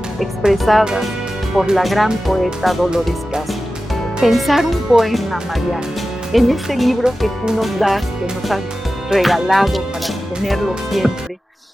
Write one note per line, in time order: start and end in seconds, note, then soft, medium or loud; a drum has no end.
0.00 0.56 F#3 medium
0.00 0.10 A3 medium
0.00 0.56 A3 medium
0.00 0.57 B3 medium
0.00 0.10 F#4 medium
0.00 0.10 G4 medium
0.00 0.10 B4 loud
0.04 0.17 B1 medium
0.04 clap loud
0.04 high tom medium
0.12 high tom medium
0.18 0.54 A1 medium
0.18 0.51 A3 medium
0.18 0.51 F#4 medium
0.18 0.51 G4 medium
0.18 0.51 D5 medium
0.18 mid tom medium
0.46 clap medium
0.46 floor tom medium
0.53 floor tom medium
0.60 0.95 G1 medium
0.60 1.24 G2 medium
0.60 2.22 D3 medium
0.60 0.93 G3 loud
0.60 2.22 B3 medium
0.60 0.93 D4 loud
0.60 0.67 F4 medium
0.60 0.93 F#4 loud
0.60 0.93 B4 loud
0.60 kick loud
0.60 closed hi-hat medium
0.65 2.25 F#5 medium
0.87 1.29 B3 loud
0.87 1.43 D4 medium
0.87 1.66 F#4 medium
0.87 1.40 B4 loud
0.87 clap loud
0.87 closed hi-hat medium
1.01 1.25 A1 medium
1.01 1.34 G3 medium
1.01 1.34 D4 medium
1.01 1.34 F#4 medium
1.01 1.27 A4 medium
1.01 1.34 D5 medium
1.01 snare loud
1.01 closed hi-hat medium
1.28 1.41 G1 medium
1.28 1.85 G3 loud
1.28 1.42 B3 medium
1.28 1.42 G4 medium
1.28 clap medium
1.28 closed hi-hat medium
1.42 1.78 A1 medium
1.42 1.61 G3 medium
1.42 2.08 A3 medium
1.42 1.84 B3 medium
1.42 1.61 D4 medium
1.42 1.84 D4 medium
1.42 1.61 F#4 medium
1.42 2.08 F#4 medium
1.42 1.85 G4 medium
1.42 1.61 A4 medium
1.42 kick loud
1.42 closed hi-hat medium
1.69 1.80 G3 medium
1.69 1.80 D4 medium
1.69 1.80 F#4 medium
1.69 1.80 B4 medium
1.69 clap loud
1.69 closed hi-hat medium
1.83 2.19 B1 medium
1.83 2.26 F#3 medium
1.83 2.17 G3 medium
1.83 2.23 B3 medium
1.83 2.17 D4 medium
1.83 2.23 D4 medium
1.83 2.17 F#4 medium
1.83 2.26 F#4 medium
1.83 2.17 B4 medium
1.83 snare loud
1.83 closed hi-hat medium
2.11 clap medium
2.11 closed hi-hat medium
2.24 2.60 E1 medium
2.24 3.87 D3 medium
2.24 3.75 E3 medium
2.24 2.89 E3 medium
2.24 2.58 G#3 medium
2.24 3.87 G#3 medium
2.24 3.72 G#3 medium
2.24 3.87 B3 medium
2.24 3.72 B3 medium
2.24 2.58 D4 medium
2.24 2.58 E4 medium
2.24 3.87 E4 medium
2.24 3.76 E4 medium
2.24 2.58 B4 loud
2.24 kick loud
2.24 closed hi-hat medium
2.53 clap loud
2.53 closed hi-hat medium
2.66 2.90 F#1 medium
2.66 2.99 G#3 medium
2.66 2.99 D4 medium
2.66 2.99 E4 medium
2.66 2.99 F#4 medium
2.66 snare loud
2.66 closed hi-hat medium
2.93 3.06 G#1 medium
2.93 clap loud
2.93 closed hi-hat medium
3.07 3.43 C2 medium
3.07 3.26 G#3 medium
3.07 3.26 D4 medium
3.07 3.26 E4 medium
3.07 3.26 B4 loud
3.07 kick loud
3.07 closed hi-hat medium
3.34 3.44 G#3 medium
3.34 3.44 D4 medium
3.34 3.44 E4 medium
3.34 3.44 B4 medium
3.34 3.48 E5 medium
3.34 snare soft
3.34 clap loud
3.34 closed hi-hat medium
3.48 3.72 B1 medium
3.48 3.81 G#3 medium
3.48 3.81 D4 medium
3.48 3.81 E4 medium
3.48 3.81 F#4 medium
3.48 3.87 G#5 medium
3.48 snare loud
3.48 closed hi-hat medium
3.76 3.88 G#1 medium
3.76 clap medium
3.76 closed hi-hat medium
3.90 4.25 A1 medium
3.90 4.54 A2 medium
3.90 5.52 E3 medium
3.90 4.23 G3 loud
3.90 5.52 A3 medium
3.90 4.23 C#4 loud
3.90 5.52 C#4 medium
3.90 4.23 E4 loud
3.90 5.52 G4 medium
3.90 4.23 A4 loud
3.90 kick loud
3.90 closed hi-hat medium
4.17 4.69 C#4 loud
4.17 4.72 E4 medium
4.17 4.96 G4 medium
4.17 4.69 C#5 loud
4.17 clap loud
4.17 closed hi-hat medium
4.31 4.54 C#2 medium
4.31 4.64 G3 medium
4.31 4.64 C#4 medium
4.31 4.64 E4 medium
4.31 4.64 B4 medium
4.31 snare loud
4.31 closed hi-hat medium
4.58 4.71 B1 medium
4.58 clap loud
4.58 closed hi-hat medium
4.72 5.08 F#2 medium
4.72 4.91 G3 medium
4.72 5.16 A3 medium
4.72 4.91 C#4 medium
4.72 5.51 C#4 medium
4.72 4.91 E4 medium
4.72 5.51 E4 medium
4.72 5.14 A4 loud
4.72 4.91 A4 medium
4.72 kick loud
4.72 closed hi-hat medium
4.99 5.10 G3 medium
4.99 5.10 C#4 soft
4.99 5.10 E4 medium
4.99 5.10 F#4 medium
4.99 snare soft
4.99 clap loud
4.99 closed hi-hat medium
5.14 5.49 E2 medium
5.14 5.47 G3 medium
5.14 5.52 G3 medium
5.14 5.47 C#4 medium
5.14 5.47 E4 medium
5.14 5.41 G4 medium
5.14 5.47 A4 medium
5.14 snare loud
5.14 closed hi-hat medium
5.41 7.02 A3 medium
5.41 7.02 C4 medium
5.41 7.06 F#4 medium
5.41 clap medium
5.41 closed hi-hat medium
5.48 5.56 F3 medium
5.48 snare soft
5.54 5.90 D2 medium
5.54 7.17 D3 medium
5.54 6.20 D3 medium
5.54 7.06 F#3 medium
5.54 5.88 A3 medium
5.54 7.17 A3 medium
5.54 7.17 C4 medium
5.54 5.88 D4 medium
5.54 7.17 F#4 medium
5.54 5.88 F#4 medium
5.54 5.88 C5 loud
5.54 kick loud
5.54 closed hi-hat medium
5.83 clap loud
5.83 closed hi-hat medium
5.96 6.19 C2 medium
5.96 6.29 A3 medium
5.96 6.29 D4 medium
5.96 6.29 F#4 medium
5.96 6.29 A4 medium
5.96 snare loud
5.96 closed hi-hat medium
6.23 6.36 E2 medium
6.23 clap medium
6.23 closed hi-hat medium
6.37 6.73 F#2 medium
6.37 6.56 A3 medium
6.37 6.56 D4 medium
6.37 6.57 F#4 medium
6.37 6.57 C5 medium
6.37 kick loud
6.37 closed hi-hat medium
6.64 6.75 A3 medium
6.64 6.75 D4 medium
6.64 6.75 F#4 medium
6.64 6.75 A4 medium
6.64 clap loud
6.64 closed hi-hat medium
6.79 7.02 D2 medium
6.79 7.12 A3 medium
6.79 7.12 D4 medium
6.79 7.12 F#4 medium
6.79 7.12 A4 medium
6.79 snare loud
6.79 closed hi-hat medium
7.06 7.18 F#1 medium
7.06 clap medium
7.06 closed hi-hat medium
7.13 snare soft
7.20 7.56 G1 medium
7.20 7.85 G2 medium
7.20 8.82 D3 medium
7.20 8.82 G3 medium
7.20 7.53 G3 loud
7.20 7.27 A3 soft
7.20 7.53 D4 loud
7.20 7.53 F#4 loud
7.20 7.53 B4 loud
7.20 8.82 F#5 medium
7.20 kick loud
7.20 closed hi-hat medium
7.25 8.85 B3 medium
7.48 clap loud
7.48 closed hi-hat medium
7.61 7.84 D2 medium
7.61 7.94 G3 medium
7.61 7.90 G3 medium
7.61 8.41 B3 medium
7.61 7.94 D4 medium
7.61 8.03 D4 medium
7.61 7.94 F#4 medium
7.61 8.00 G4 medium
7.61 7.94 D5 medium
7.61 snare loud
7.61 closed hi-hat medium
7.88 8.01 B1 medium
7.88 8.44 B3 loud
7.88 clap medium
7.88 closed hi-hat medium
8.02 8.38 A1 medium
8.02 8.22 G3 medium
8.02 8.22 D4 medium
8.02 8.82 D4 medium
8.02 8.22 F#4 medium
8.02 8.82 F#4 medium
8.02 8.22 A4 medium
8.02 8.43 B4 loud
8.02 kick medium
8.02 closed hi-hat medium
8.29 8.40 G3 medium
8.29 8.40 D4 medium
8.29 8.40 F#4 soft
8.29 8.40 A4 medium
8.29 snare soft
8.29 clap loud
8.29 closed hi-hat medium
8.44 8.79 G1 medium
8.44 8.77 G3 medium
8.44 8.87 B3 medium
8.44 8.77 D4 medium
8.44 8.77 F#4 medium
8.44 8.77 B4 medium
8.44 8.70 B4 loud
8.44 snare loud
8.44 closed hi-hat medium
8.71 9.25 E4 medium
8.71 9.25 G4 medium
8.71 9.25 C5 loud
8.71 clap medium
8.71 closed hi-hat medium
8.85 9.20 C2 medium
8.85 9.49 C3 medium
8.85 9.66 E3 medium
8.85 9.18 G3 medium
8.85 9.66 G3 medium
8.85 9.18 C4 medium
8.85 9.66 C4 medium
8.85 9.26 C4 loud
8.85 9.18 E4 medium
8.85 8.92 F#4 medium
8.85 9.18 B4 loud
8.85 kick loud
8.85 closed hi-hat medium
8.90 9.69 G4 medium
9.13 clap loud
9.13 closed hi-hat medium
9.26 9.61 D2 medium
9.26 9.59 G3 medium
9.26 9.59 C4 medium
9.26 10.32 C4 loud
9.26 9.59 E4 medium
9.26 10.32 E4 medium
9.26 10.32 G4 medium
9.26 10.32 C5 loud
9.26 9.59 D5 medium
9.26 snare loud
9.26 closed hi-hat medium
9.53 clap medium
9.53 closed hi-hat medium
9.67 10.03 E2 medium
9.67 10.49 D3 medium
9.67 10.32 E3 medium
9.67 9.87 G#3 medium
9.67 10.49 G#3 medium
9.67 10.49 C4 medium
9.67 9.87 D4 medium
9.67 10.49 E4 medium
9.67 9.87 E4 medium
9.67 9.87 C5 medium
9.67 kick loud
9.67 closed hi-hat medium
9.94 10.05 G#3 medium
9.94 10.05 D4 medium
9.94 10.05 E4 medium
9.94 10.05 C5 medium
9.94 snare soft
9.94 clap medium
9.94 closed hi-hat medium
10.09 10.32 F#2 medium
10.09 10.42 G#3 medium
10.09 10.42 D4 medium
10.09 10.42 E4 medium
10.09 10.42 C5 medium
10.09 10.34 G#5 medium
10.09 snare loud
10.09 closed hi-hat medium
10.35 10.48 B1 medium
10.35 10.49 E5 medium
10.35 clap medium
10.35 closed hi-hat medium
10.43 snare soft
10.50 10.92 C2 medium
10.50 11.15 C3 medium
10.50 11.27 E3 medium
10.50 10.83 A3 loud
10.50 11.27 A3 medium
10.50 10.57 B3 medium
10.50 10.83 E4 medium
10.50 11.27 G4 medium
10.50 10.83 G4 loud
10.50 10.83 C5 loud
10.50 kick loud
10.50 closed hi-hat medium
10.55 11.27 C4 medium
10.68 10.78 B3 medium
10.77 11.27 C4 loud
10.77 11.27 E4 medium
10.77 11.27 G4 medium
10.77 11.16 C5 loud
10.77 clap loud
10.77 closed hi-hat medium
10.91 11.15 A1 medium
10.91 11.25 A3 medium
10.91 11.25 E4 medium
10.91 11.25 G4 medium
10.91 11.25 B4 medium
10.91 snare loud
10.91 closed hi-hat loud
11.18 11.27 D2 medium
11.18 11.27 B4 medium
11.18 clap medium
11.18 closed hi-hat medium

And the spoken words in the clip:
expresadas por la gran poeta Dolores Castro. Pensar un poema, Mariana, en este libro que tú nos das, que nos has regalado para tenerlo siempre,